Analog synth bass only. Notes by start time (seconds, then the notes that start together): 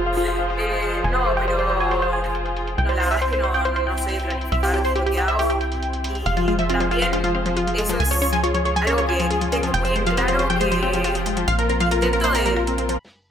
Already playing: F1
1.04 F1
2.78 C2
4.52 C2
6.26 F1
8.00 C#2
9.74 F1
11.48 A#1